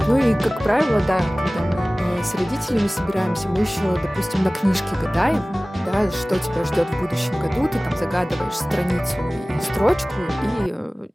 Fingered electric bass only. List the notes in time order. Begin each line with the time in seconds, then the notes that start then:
0.01 D2
0.21 D2
0.31 B1
0.90 D2
1.20 D2
1.31 D2
1.61 F#1
1.80 A1
1.99 A1
2.20 A1
2.39 A1
2.69 G1
2.97 E2
3.16 A2
3.37 G1
3.77 E2
3.96 D2
4.16 A1
4.34 E2
4.66 G1
4.95 A1
5.25 A1
5.54 G1
5.75 F#2
5.94 B1
6.13 B1
6.34 B1
6.64 D2
6.92 B1
7.12 B2
7.32 D2
7.71 B1
7.92 G2
8.11 B1
8.30 B1
8.60 D2
8.91 B1
9.20 B1
9.49 D2
9.69 B1
9.89 C2
10.11 C2
10.28 C2
10.58 B1